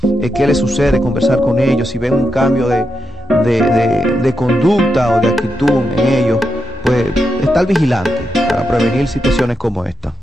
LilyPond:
<<
  \new Staff \with { instrumentName = "Soft synth lead" } { \time 4/4 \key f \phrygian \tempo 4 = 101 r8 f''16 r8. c''16 r16 des''8. r4 r16 | r8 ges''16 r8. ees''16 r16 f''8. r4 r16 | r8 f''16 r8. c''16 r16 des''8. r4 r16 | r8 ees''16 r8. des''16 r16 f''8. r4 r16 | }
  \new Staff \with { instrumentName = "Synth stab" } { \time 4/4 \key f \phrygian <aes c' f' c''>16 r8 <aes c' f' c''>8. <aes c' f' c''>8 <bes ees' ges' des''>8. <bes ees' ges' des''>16 r8 <bes ees' ges' des''>16 r16 | <bes des' ges' des''>4 r8 <bes des' ges' des''>16 r16 <bes des' f' c''>8. <bes des' f' c''>16 r8 <bes des' f' c''>16 r16 | <aes c' f' c''>16 r8 <aes c' f' c''>8. <aes c' f' c''>8 <bes ees' ges' des''>8. <bes ees' ges' des''>16 r8 <bes ees' ges' des''>16 r16 | <bes des' ges' des''>4 r8 <bes des' ges' des''>16 r16 <bes des' f' c''>8. <bes des' f' c''>16 r8 <bes des' f' c''>16 r16 | }
  \new DrumStaff \with { instrumentName = "Drums" } \drummode { \time 4/4 r4 r4 r4 r4 | r4 r4 r4 r4 | r4 ss8 ss8 r8. ss16 r8 ss8 | r4 ss8 ss8 r16 ss8. r8. ss16 | }
>>